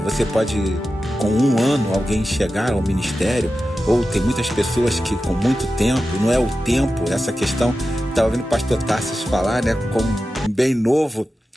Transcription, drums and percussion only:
0.11 snare loud
0.11 closed hi-hat medium
0.30 closed hi-hat soft
0.48 closed hi-hat medium
0.66 closed hi-hat medium
0.84 kick loud
0.84 closed hi-hat medium
1.03 snare soft
1.03 closed hi-hat soft
1.03 mid tom medium
1.21 closed hi-hat medium
1.39 closed hi-hat medium
1.58 snare loud
1.58 closed hi-hat medium
1.76 closed hi-hat soft
1.76 mid tom medium
1.94 closed hi-hat medium
2.13 kick medium
2.13 closed hi-hat medium
2.31 kick loud
2.31 closed hi-hat medium
2.49 closed hi-hat soft
2.68 closed hi-hat medium
2.86 closed hi-hat medium
2.86 mid tom medium
3.04 snare loud
3.04 closed hi-hat medium
3.04 high tom medium
3.22 snare medium
3.22 closed hi-hat soft
3.41 kick loud
3.41 closed hi-hat medium
3.59 closed hi-hat medium
3.59 mid tom medium
3.77 kick loud
3.77 closed hi-hat medium
3.77 crash loud
3.77 cabasa soft
3.96 mid tom medium
3.96 cabasa soft
4.14 open hi-hat medium
4.14 cabasa medium
4.32 closed hi-hat medium
4.32 cabasa soft
4.51 snare loud
4.51 clap loud
4.51 closed hi-hat medium
4.51 cabasa soft
4.69 mid tom medium
4.69 cabasa soft
4.87 open hi-hat medium
4.87 cabasa medium
5.05 kick medium
5.05 closed hi-hat medium
5.05 cabasa soft
5.24 kick loud
5.24 closed hi-hat medium
5.24 cabasa soft
5.42 snare soft
5.42 closed hi-hat soft
5.42 cabasa soft
5.60 open hi-hat medium
5.60 cabasa medium
5.79 closed hi-hat medium
5.79 cabasa soft
5.97 snare loud
5.97 clap loud
5.97 closed hi-hat medium
5.97 cabasa soft
6.15 closed hi-hat soft
6.15 cabasa soft
6.33 open hi-hat medium
6.33 cabasa medium
6.52 closed hi-hat medium
6.52 cabasa soft
6.70 kick loud
6.70 closed hi-hat medium
6.70 cabasa soft
6.88 mid tom medium
6.88 cabasa soft
7.07 open hi-hat medium
7.07 cabasa medium
7.25 closed hi-hat medium
7.25 cabasa soft
7.43 snare loud
7.43 clap loud
7.43 closed hi-hat medium
7.43 cabasa soft
7.61 mid tom medium
7.61 cabasa soft
7.80 open hi-hat medium
7.80 cabasa medium
7.98 closed hi-hat medium
7.98 cabasa soft
8.16 kick loud
8.16 closed hi-hat medium
8.16 cabasa soft
8.35 closed hi-hat soft
8.35 cabasa soft
8.53 open hi-hat medium
8.53 cabasa medium
8.71 closed hi-hat medium
8.71 mid tom medium
8.71 cabasa soft
8.89 snare loud
8.89 clap loud
8.89 closed hi-hat medium
8.89 cabasa soft
9.08 closed hi-hat soft
9.08 cabasa soft
9.26 kick loud
9.26 open hi-hat medium
9.26 cabasa medium
9.44 closed hi-hat medium
9.44 cabasa soft
9.63 kick loud
9.63 closed hi-hat medium
9.63 cabasa soft
9.81 mid tom loud
9.81 cabasa soft
9.99 open hi-hat medium
9.99 cabasa medium
10.17 closed hi-hat medium
10.17 cabasa soft
10.36 snare loud
10.36 clap medium
10.36 closed hi-hat medium
10.36 cabasa soft

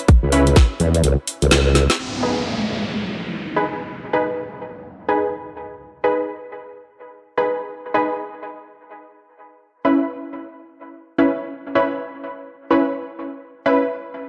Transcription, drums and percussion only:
0.08 kick loud
0.08 closed hi-hat medium
0.32 open hi-hat loud
0.47 closed hi-hat medium
0.56 kick loud
0.56 snare loud
0.56 closed hi-hat medium
0.80 open hi-hat medium
0.94 closed hi-hat medium
1.04 closed hi-hat medium
1.27 open hi-hat loud
1.42 closed hi-hat medium
1.51 snare loud
1.51 closed hi-hat medium
1.75 snare medium
1.75 open hi-hat medium
1.90 snare medium
1.90 closed hi-hat medium

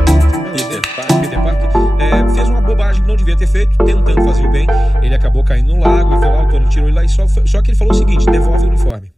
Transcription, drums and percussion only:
0.07 open hi-hat medium
0.07 shaker medium
0.21 shaker soft
0.33 shaker soft
0.58 open hi-hat medium
0.58 shaker medium
0.72 shaker medium
0.84 finger snap medium
0.84 shaker soft
1.09 open hi-hat medium
1.09 shaker medium
1.24 shaker soft

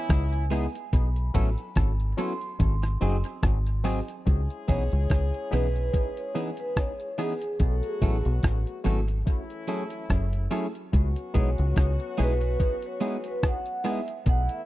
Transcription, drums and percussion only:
0.09 kick loud
0.09 cross-stick loud
0.09 closed hi-hat medium
0.33 closed hi-hat medium
0.51 open hi-hat medium
0.75 closed hi-hat medium
0.93 kick loud
0.93 closed hi-hat medium
1.16 closed hi-hat medium
1.35 kick loud
1.35 closed hi-hat medium
1.58 closed hi-hat medium
1.75 kick loud
1.75 cross-stick loud
1.75 closed hi-hat medium
2.00 closed hi-hat soft
2.18 closed hi-hat medium
2.41 closed hi-hat soft
2.60 kick loud
2.60 closed hi-hat medium
2.83 cross-stick medium
2.83 closed hi-hat soft
3.01 closed hi-hat medium
3.24 closed hi-hat medium
3.43 kick loud
3.43 cross-stick loud
3.43 closed hi-hat medium
3.66 closed hi-hat medium
3.84 open hi-hat medium
4.08 closed hi-hat medium
4.27 kick loud
4.27 closed hi-hat medium
4.50 closed hi-hat medium
4.68 kick loud
4.68 closed hi-hat medium
4.92 closed hi-hat soft
5.10 kick loud
5.10 cross-stick loud
5.10 closed hi-hat medium
5.34 closed hi-hat soft
5.53 closed hi-hat medium
5.76 closed hi-hat medium
5.94 kick loud
5.94 closed hi-hat medium
6.17 closed hi-hat soft
6.36 closed hi-hat medium
6.57 closed hi-hat medium
6.77 kick loud
6.77 cross-stick loud
6.77 closed hi-hat medium
7.00 closed hi-hat medium
7.18 open hi-hat medium
7.42 closed hi-hat medium
7.60 kick loud
7.60 closed hi-hat medium
7.83 closed hi-hat medium
8.02 kick medium
8.02 closed hi-hat medium
8.25 closed hi-hat soft
8.43 kick loud
8.43 cross-stick loud
8.43 closed hi-hat medium
8.67 closed hi-hat soft
8.85 closed hi-hat medium
9.08 closed hi-hat medium
9.27 kick loud
9.27 closed hi-hat medium
9.50 closed hi-hat soft
9.68 closed hi-hat medium
9.90 closed hi-hat medium
10.10 kick loud
10.10 cross-stick loud
10.10 closed hi-hat medium
10.33 closed hi-hat medium
10.51 open hi-hat medium
10.75 closed hi-hat medium
10.93 kick loud
10.93 closed hi-hat medium
11.16 closed hi-hat medium
11.35 kick medium
11.35 closed hi-hat medium
11.58 closed hi-hat medium
11.76 kick loud
11.76 cross-stick loud
11.76 closed hi-hat medium
12.00 closed hi-hat soft
12.18 closed hi-hat medium
12.41 closed hi-hat soft
12.60 kick loud
12.60 closed hi-hat medium
12.82 closed hi-hat soft
13.01 closed hi-hat medium
13.24 closed hi-hat medium
13.43 kick loud
13.43 cross-stick loud
13.43 closed hi-hat medium
13.66 closed hi-hat medium
13.84 open hi-hat medium
14.08 closed hi-hat medium
14.26 kick loud
14.26 closed hi-hat medium
14.49 closed hi-hat medium

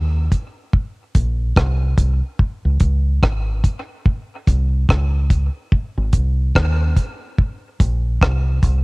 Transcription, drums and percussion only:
0.32 kick medium
0.32 closed hi-hat medium
0.73 kick loud
1.15 kick medium
1.15 closed hi-hat medium
1.56 kick loud
1.56 cross-stick loud
1.98 kick medium
1.98 closed hi-hat medium
2.39 kick loud
2.80 kick medium
2.80 closed hi-hat medium
3.23 kick loud
3.23 cross-stick loud
3.64 kick medium
3.64 closed hi-hat medium
4.06 kick loud
4.47 kick medium
4.47 closed hi-hat medium
4.89 kick loud
4.89 cross-stick loud
5.30 kick medium
5.30 closed hi-hat medium
5.72 kick loud
6.13 kick medium
6.13 closed hi-hat medium
6.55 kick loud
6.55 cross-stick loud
6.96 kick medium
6.96 closed hi-hat medium
7.38 kick loud
7.80 kick medium
7.80 closed hi-hat medium
8.21 kick loud
8.21 cross-stick loud
8.63 kick medium
8.63 closed hi-hat medium

